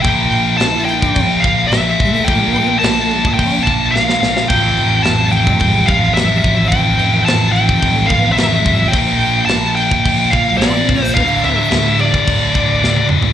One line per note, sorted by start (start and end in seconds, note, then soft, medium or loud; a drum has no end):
0.02 0.26 A#1 loud
0.02 1.43 A#2 loud
0.02 0.57 G5 loud
0.02 kick loud
0.02 crash medium
0.08 1.45 F3 loud
0.08 1.43 A#3 loud
0.32 0.54 A#1 medium
0.32 crash medium
0.57 1.03 A#1 loud
0.57 0.85 A5 medium
0.57 snare loud
0.57 crash medium
0.85 1.44 G5 loud
0.85 crash medium
1.02 kick medium
1.15 1.37 A#1 medium
1.15 kick loud
1.15 crash medium
1.40 1.70 A#3 medium
1.40 1.67 F5 medium
1.44 1.65 A#1 medium
1.44 1.68 A#2 medium
1.44 1.71 F3 medium
1.44 kick medium
1.44 crash medium
1.68 2.25 A#2 medium
1.68 2.27 E5 loud
1.72 1.93 A#1 loud
1.72 2.28 F3 loud
1.72 2.27 A#3 loud
1.72 snare loud
1.72 crash medium
2.00 2.21 A#1 loud
2.00 kick medium
2.00 crash medium
2.24 2.49 A#1 medium
2.24 3.64 A#2 loud
2.24 2.78 G5 loud
2.24 kick loud
2.24 crash medium
2.28 3.67 F3 medium
2.28 3.64 A#3 loud
2.56 2.77 A#1 medium
2.56 crash medium
2.79 3.33 A5 medium
2.83 3.26 A#1 loud
2.83 snare loud
2.83 crash medium
3.11 crash medium
3.25 kick medium
3.34 3.63 G5 loud
3.39 3.60 A#1 medium
3.39 kick loud
3.39 crash loud
3.63 3.95 F3 medium
3.63 3.92 A#3 medium
3.63 3.94 A5 medium
3.63 kick medium
3.68 3.88 A#1 medium
3.68 3.92 A#2 medium
3.68 crash medium
3.91 4.15 A#1 medium
3.91 4.48 A#2 medium
3.91 4.50 F3 medium
3.91 4.50 F5 loud
3.96 4.50 A#3 loud
3.96 snare medium
4.09 snare medium
4.23 4.43 A#1 medium
4.23 snare medium
4.37 snare loud
4.48 4.71 A1 medium
4.48 5.86 F2 loud
4.48 5.87 C3 medium
4.48 5.88 F3 loud
4.48 5.01 G5 loud
4.48 kick loud
4.48 crash medium
4.77 4.99 A1 medium
4.77 crash medium
5.03 5.48 A1 loud
5.03 5.31 A5 medium
5.03 snare medium
5.03 crash medium
5.32 5.90 G5 loud
5.32 crash medium
5.47 kick medium
5.60 5.82 A1 medium
5.60 kick loud
5.60 crash medium
5.86 6.09 A1 medium
5.86 6.15 C3 medium
5.86 6.20 F3 medium
5.86 6.14 F5 medium
5.86 kick medium
5.86 crash medium
5.92 6.16 F2 medium
6.14 6.38 A1 medium
6.14 6.71 F2 medium
6.14 6.67 E5 medium
6.14 snare loud
6.14 crash medium
6.19 6.71 C3 medium
6.19 6.75 F3 medium
6.44 6.65 A1 loud
6.44 kick medium
6.44 crash medium
6.68 6.93 A1 loud
6.68 8.09 F2 loud
6.68 7.21 G5 loud
6.68 kick loud
6.68 crash medium
6.74 8.10 C3 loud
6.74 8.09 F3 loud
6.99 7.20 A1 medium
6.99 crash medium
7.25 7.69 A1 loud
7.25 7.52 A5 medium
7.25 snare loud
7.25 crash medium
7.52 8.11 G5 loud
7.52 crash medium
7.69 kick medium
7.82 8.03 A1 medium
7.82 kick medium
7.82 crash medium
8.06 8.41 F3 medium
8.06 8.32 F5 medium
8.06 kick medium
8.06 crash medium
8.11 8.31 A1 medium
8.11 8.37 F2 medium
8.11 8.37 C3 medium
8.32 8.58 A1 medium
8.32 8.92 E5 loud
8.37 8.91 F2 medium
8.37 8.93 C3 medium
8.37 8.94 F3 loud
8.37 snare loud
8.37 crash medium
8.66 8.87 A1 medium
8.66 kick medium
8.66 crash medium
8.88 10.30 A#2 loud
8.88 9.45 G5 loud
8.93 9.14 A#1 medium
8.93 10.33 F3 loud
8.93 10.30 A#3 loud
8.93 kick loud
8.93 crash loud
9.19 9.41 A#1 medium
9.19 crash medium
9.46 9.90 A#1 loud
9.46 9.75 A5 medium
9.46 crash medium
9.50 snare loud
9.75 10.33 G5 loud
9.75 crash medium
9.91 kick medium
10.05 10.26 A#1 medium
10.05 kick loud
10.05 crash loud
10.30 10.54 A#1 medium
10.30 10.61 F3 medium
10.30 10.58 A#3 medium
10.30 10.57 F5 medium
10.30 kick medium
10.30 crash medium
10.35 10.59 A#2 medium
10.58 10.81 A#1 medium
10.58 11.14 A#2 medium
10.58 11.04 D5 loud
10.58 crash medium
10.62 11.17 F3 medium
10.62 11.15 A#3 loud
10.62 snare loud
10.88 11.09 A#1 medium
10.88 kick medium
10.88 crash medium
11.04 11.14 C5 loud
11.15 11.37 D1 loud
11.15 12.53 D2 loud
11.15 12.54 A2 loud
11.15 11.44 F5 loud
11.15 kick loud
11.15 crash medium
11.19 12.53 D3 loud
11.44 11.66 D1 medium
11.44 12.00 E5 medium
11.44 crash medium
11.71 12.14 D1 loud
11.71 snare loud
11.71 crash medium
11.99 13.07 D5 medium
11.99 crash medium
12.14 kick medium
12.27 12.49 D1 medium
12.27 kick loud
12.27 crash medium
12.54 12.76 D1 medium
12.54 12.80 D2 medium
12.54 12.82 A2 medium
12.54 12.81 D3 medium
12.54 kick medium
12.54 crash medium
12.81 13.04 D1 medium
12.81 13.33 D2 medium
12.81 13.33 A2 medium
12.81 snare medium
12.85 13.33 D3 medium
12.96 high tom medium
13.09 13.32 D1 medium
13.09 mid tom medium
13.22 floor tom medium